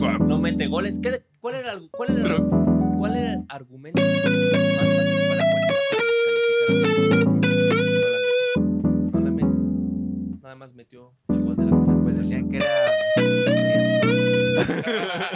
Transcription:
Already playing: E2 F#3 G#3 B3 D4
0.20 E2 F#3 G#3 B3 D4
1.94 C#5
2.08 E2 F#3 G#3 B3 D4
2.23 D5
2.37 E2 F#3 G#3 B3 D4
2.51 E2 F#3 G#3 B3 D4 E5
2.67 E2 F#3 G#3 B3 D4
2.81 F#5
3.09 F#5
3.94 A2 E3 G3 B3 C#4 C#5
4.24 A2 E3 G3 B3 C#4 B4
4.51 A2 E3 G3 B3 C#4 C#5
4.81 A2 E3 G3 B3 C#4
5.41 E5
5.70 C#5
5.93 A4
5.99 A#4
6.68 A2 E3 G3 B3 C#4
6.85 A4
6.97 A2 E3 G3 B3 C#4
7.10 A2 E3 G3 B3 C#4 A#4
7.26 A2 E3 G3 B3 C#4
7.43 B4
7.72 B4
8.56 E2 F#3 G#3 B3 D4
8.84 E2 F#3 G#3 B3 D4
9.13 E2 F#3 G#3 B3 E4
9.41 E2 F#3 G#3 B3 C#4
11.29 E2 F#3 G#3 B3 D4
11.58 E2 F#3 G#3 B3 E4
11.72 E2 F#3 G#3 B3 D4
11.87 E2 F#3 G#3 B3 D4
12.61 D5
12.87 D#5
13.16 B2 F#3 A3 C#4 D#4 B4
13.46 B2 F#3 A3 C#4 D#4 D#5
13.74 B2 F#3 A3 C#4 D#4
14.03 B2 F#3 A3 C#4 D#4 B4

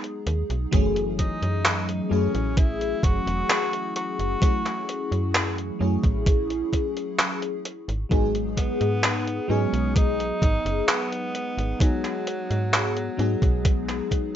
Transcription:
Already playing: F#3 G#3 B3 D#4 G#4
0.04 closed hi-hat
0.26 D#2, closed hi-hat
0.50 B1, closed hi-hat
0.71 F#1 E3 F#3 A3 C#4 G#4, kick, closed hi-hat
0.96 closed hi-hat
1.19 D#4, kick, closed hi-hat
1.42 F#2, closed hi-hat
1.65 clap, closed hi-hat
1.89 closed hi-hat
2.04 D#4
2.09 F#2 F#3 A3 C#4 E4 G#4
2.35 A1, closed hi-hat
2.57 E4, kick, closed hi-hat
2.81 closed hi-hat
3.03 F#1 F#4, kick, closed hi-hat
3.27 E1, closed hi-hat
3.50 clap, closed hi-hat
3.73 closed hi-hat
3.96 F#4, closed hi-hat
4.19 F#1, closed hi-hat
4.41 F#3 A3 C#4 E4 G#4, kick, closed hi-hat
4.66 clap, closed hi-hat
4.89 closed hi-hat
5.11 F#2, closed hi-hat
5.35 clap, closed hi-hat
5.58 closed hi-hat
5.79 F#2 F#3 A3 C#4 E4 G#4
6.04 A1, kick, closed hi-hat
6.26 kick, closed hi-hat
6.50 closed hi-hat
6.73 kick, closed hi-hat
6.97 closed hi-hat
7.19 clap, closed hi-hat
7.42 closed hi-hat
7.65 closed hi-hat
7.88 G#1, closed hi-hat
8.09 G#1 F#3 G#3 B3 D#4 G#4, kick, closed hi-hat
8.35 closed hi-hat
8.57 B3, kick, closed hi-hat
8.81 G#2, closed hi-hat
9.04 clap, closed hi-hat
9.27 closed hi-hat
9.48 G#2 F#3 G#3 B3 C#4 D#4 G#4
9.73 B1, closed hi-hat
9.96 D#4, kick, closed hi-hat
10.20 closed hi-hat
10.42 G#1, kick, closed hi-hat
10.65 F#1, closed hi-hat
10.88 B3, clap, closed hi-hat
11.12 closed hi-hat
11.35 closed hi-hat
11.57 G#1, closed hi-hat
11.79 F#3 G#3 B3 D#4 G#4, kick, closed hi-hat
12.05 clap, closed hi-hat
12.27 closed hi-hat
12.50 G#2, closed hi-hat
12.73 clap, closed hi-hat
12.97 closed hi-hat
13.17 G#2 F#3 G#3 B3 D#4 G#4, closed hi-hat
13.42 B1, kick, closed hi-hat
13.65 kick, closed hi-hat
13.89 clap, closed hi-hat
14.11 kick, closed hi-hat

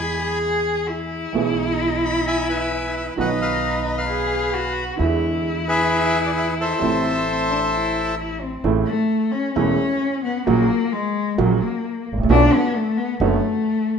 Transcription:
Already playing: E2 E3 G#3 B3 G#4 G#5 B5
0.18 G#4
0.88 E4
1.32 B1 B2 E3 G#3 B3 G#4
2.05 B5
2.27 E5 G#5 B5
2.49 B4 E5 G#5
2.97 E5
3.16 B1 B2 D#3 F#3 B3 D#4
3.20 F#4 B4 D#5 F#5
3.42 B4 F5
3.88 D#5
3.98 B4 F5
4.08 G#4
4.54 F#4
4.97 E2 D3 E3 G#3 B3 E4
5.01 E4
5.68 G#4 B4 E5
6.26 D5
6.37 E5
6.61 A4 C5 E5
6.79 A1 A2 C3 E3 A3 C4
6.83 E4
7.27 C4
7.49 D4
7.72 E4
8.17 E4
8.40 C4
8.64 A1 A2 C#3 E3 A3 E4
8.86 A3
9.31 C#4
9.54 E1 E2 C#3 E3 A3 C#4 E4
10.24 B3
10.47 A#1 A#2 C#3 F#3 A#3 F#4
10.92 G#3
11.38 A#1 A#2 C#3 F#3 A#3 F#4
11.62 A#3
12.12 G#1
12.18 A1
12.23 A#1
12.29 B1 B2 D3 A3 B3 D4 F#4
12.53 B3
12.74 A3
12.97 B3
13.20 F#1 F#2 D3 A3 B3 F#4

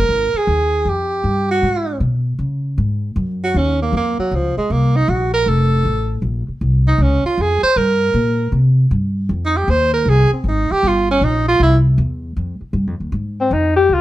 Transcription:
Already playing: A#4
0.09 G#1
0.33 G#4, muted upright bass stroke
0.47 D#2
0.85 F2 G4
1.24 G2
1.51 F#4
1.62 G#2
2.00 B2
2.39 C#3
2.78 G#2
3.16 F#2
3.43 F#4
3.54 D#2 C#4
3.82 A#3
3.93 F2
3.97 A#3
4.18 F#3, muted upright bass stroke
4.31 C#2 F3
4.57 G#3, muted upright bass stroke
4.70 C2 A#3
4.96 D#4
5.08 A#1 F#4
5.34 A#4
5.46 F1 A4
5.85 A1
6.22 A#1
6.48 muted upright bass stroke
6.61 C2
6.88 D#4
6.98 C#2 C#4
7.24 F4, muted upright bass stroke
7.38 F2 G#4
7.63 C5, muted upright bass stroke
7.76 G2 A#4
8.14 A#2
8.52 C3
8.91 G2
9.29 F2
9.46 D#4
9.57 G4
9.68 D#2 C5
9.93 A#4
10.05 C2 G#4
10.33 C4
10.44 G#1
10.48 D#4
10.71 G4, muted upright bass stroke
10.83 G1
10.88 F4
11.11 C#4
11.21 A#1 D#4
11.48 F4
11.59 C2 E4
11.98 E2
12.36 F2
12.61 muted upright bass stroke
12.73 G2
12.87 F2
13.00 D#2
13.12 G#2
13.40 C4
13.51 F2 D#4
13.76 G4
13.89 C#2
13.93 F4

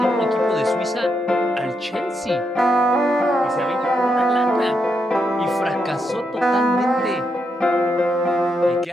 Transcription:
0.02 A3 D4 F4 A4 C5
0.39 D4 F4 C5
0.65 D4 F4 A4 C5
1.02 D4 F4 C5
1.28 D4 F4 A4 C5
1.64 D4 C5
1.92 D4 F4 A4 C5
2.29 D4 F4 C5
2.55 B3 D4 F4 G4 B4
2.92 D4 F4 B4
3.20 C4 D4 F4 G4 B4
3.57 D4 F4 B4
3.83 B3 D4 F4 G4 B4
4.19 D4 F4 B4
4.47 D4 F4 G4 B4
4.51 A3
4.84 D4 F4 B4
5.10 C4 E4 G4 B4
5.15 G3
5.47 C4 E4 B4
5.73 C4 E4 G4 B4
6.09 C4 E4 B4
6.36 E4 G4 B4
6.41 B3
6.73 C4 E4 B4
6.98 C4 E4 G4 B4
7.34 C4 E4 B4
7.60 C4 F4 G4 C5
7.66 F3
7.98 C4 F4 C5
8.25 C4 F4 G4 C5
8.62 C4 F4 C5

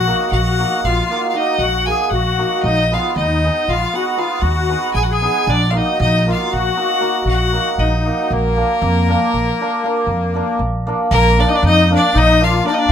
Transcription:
Already playing: A#1 F#4 F#5
0.07 A#3 D#4 F#4 A#4
0.31 A#1 F#4 F#5
0.59 A#3 D#4 F#4 A#4
0.84 A#1 F4 F5
1.10 A#3 D#4 F#4 A#4
1.29 F4 F5
1.34 A#3 D#4 F#4 A#4 D#5
1.58 A#1 F#4 F#5
1.86 A#3 D#4 F#4 G#4 A#4 G#5
2.03 G#4 G#5
2.10 A#1 F#4 F#5
2.38 A#3 D#4 F#4 A#4
2.62 A#1 D#4 D#5
2.91 B3 D#4 F4 G#4 B4 F5
3.16 D#2 D#4 D#5
3.44 B3 D#4 G#4 B4
3.68 A#1 F4 F5
3.93 B3 D#4 F#4 G#4 B4 F#5
4.17 B3 D#4 F4 G#4 B4 F5
4.42 D#2 F#4 F#5
4.69 B3 D#4 G#4 B4
4.93 A#1 G#4 G#5
5.03 F#4 F#5
5.10 G#4 G#5
5.21 B3 D#4 G#4 B4
5.47 A#1 D4 D5
5.69 A#3 D#4 F4 F5
5.73 D#4 F#4 A#4 D#5
6.00 A#1 D#4 D#5
6.26 A#3 D#4 F4 F#4 A#4
6.31 F5
6.51 A#1 F#4 F#5
6.76 A#3 D#4 F#4 A#4
7.00 A#3 D#4 F#4 A#4
7.25 A#1 F#4 F#5
7.52 A#3 D#4 F#4 A#4
7.78 A#1 D#4 D#5
8.05 A#3 D#4 F#4 A#4
8.30 A#1 A#3 A#4
8.56 A#3 D4 F4 A#4
8.82 F2
9.08 A#3 D4 F4 A#4
9.34 A#1
9.60 A#3 D4 F4 A#4
9.84 A#3 D4 F4 A#4
10.07 F2
10.34 A#3 D4 F4 A#4
10.59 A#1
10.87 A#3 D4 F4 A#4
11.11 A#1 A#3 A#4
11.39 A#3 D4 F4 A#4 D5
11.46 D#4 D#5
11.51 D4
11.56 D5
11.63 F2 D#4 D#5
11.90 A#3 D4 F4 A#4
11.95 D5
12.15 A#1 D#4 D#5
12.41 A#3 D4 F4 A#4 F5
12.65 A#3 D4 F4 A#4 D5
12.70 D#4 D#5
12.77 D4 D5
12.89 F2

